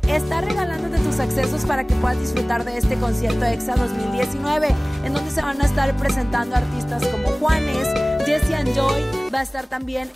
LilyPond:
<<
  \new Staff \with { instrumentName = "Steel-string acoustic guitar" } { \time 4/4 \key d \major \tempo 4 = 129 r1 | r1 | r1 | r2. b'8 cis''8 |
d''8 e''4 d''4 b'8 a'8 fis'8 | }
  \new Staff \with { instrumentName = "Steel-string acoustic guitar" } { \time 4/4 \key d \major <d fis a d' fis'>4 <fis a d' fis'>8 <a d' fis'>8 <d fis a d' fis'>4 <fis a d' fis'>8 <a d' fis'>8 | <d fis a d' fis'>4 <fis a d' fis'>8 <a d' fis'>8 <d fis a d' fis'>4 <fis a d' fis'>8 <a d' fis'>8 | <g, d g b d' g'>4 <g b d' g'>8 <g b d' g'>8 <g, d g b d' g'>4 <g b d' g'>8 <g b d' g'>8 | <g, d g b d' g'>4 <g b d' g'>8 <g b d' g'>8 <g, d g b d' g'>4 <g b d' g'>8 <g b d' g'>8 |
<d fis a d' fis'>4 <fis a d' fis'>8 <a d' fis'>8 <d fis a d' fis'>8 <a d' fis'>4. | }
  \new Staff \with { instrumentName = "Upright bass" } { \clef bass \time 4/4 \key d \major d,2 a,,2 | d,2 a,,2 | g,,2 d,2 | g,,2 d,2 |
d,2 a,,2 | }
  \new DrumStaff \with { instrumentName = "Drums" } \drummode { \time 4/4 <hh bd>8 hh8 <hh ss>8 hh8 <hh bd>8 hh8 <hh ss>8 hh8 | <hh bd>8 hh8 <hh ss>8 hh8 <hh bd>8 hh8 <hh ss>8 hh8 | <hh bd>8 hh8 <hh ss>8 hh8 <hh bd>8 hh8 <hh ss>8 hh8 | <hh bd>8 hh8 <hh ss>8 hh8 <hh bd>8 hh8 <hh ss>8 <hh bd>8 |
<hh bd>8 hh8 <hh ss>8 hh8 <hh bd>8 hh8 <hh ss>8 hh8 | }
>>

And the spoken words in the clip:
Está regalándote tus accesos para que puedas disfrutar de este concierto EXA 2019, en donde se van a estar presentando artistas como Juanes, Jesse and Joy, va a estar también,